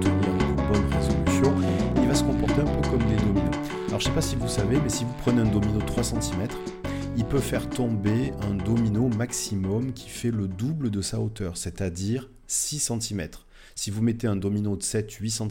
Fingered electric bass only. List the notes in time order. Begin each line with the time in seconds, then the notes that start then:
Already playing: F#2
0.40 C#2
1.26 F#2
1.79 B1
2.14 B1
2.66 C#2
3.18 B1
4.05 F#1
4.40 A#1
4.57 B1
5.45 C#2
5.97 B1
6.84 F#1
7.18 A#1
7.36 B1
8.23 C#2
8.76 B1
9.63 F#1
9.98 A#1
10.15 B1
11.03 C#2
11.55 B1
12.43 F#1
12.77 E1
12.95 F#1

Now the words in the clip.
tenir vos bonnes résolutions, il va se comporter un peu comme des dominos. Alors je ne sais pas si vous savez, mais si vous prenez un domino de 3 cm, il peut faire tomber un domino maximum qui fait le double de sa hauteur, c'est-à-dire 6 cm. Si vous mettez un domino de 7-8